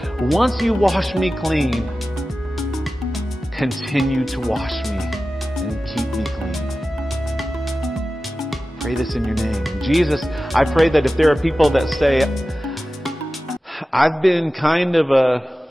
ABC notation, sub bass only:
X:1
M:4/4
L:1/16
Q:"Swing 16ths" 1/4=106
K:G#phr
V:1 name="Sub bass" clef=bass
C,,6- C,, z G,,, z C,,4- C,, z | C,,6- C,, z4 z G,,, z B,,, C,, | C,,6- C,, z G,,, z C,,4- C,, z | C,,6- C,, z4 z G,,, z B,,, C,, |
C,,6- C,, z G,,, z C,,4- C,, z | C,,6- C,, z8 z |]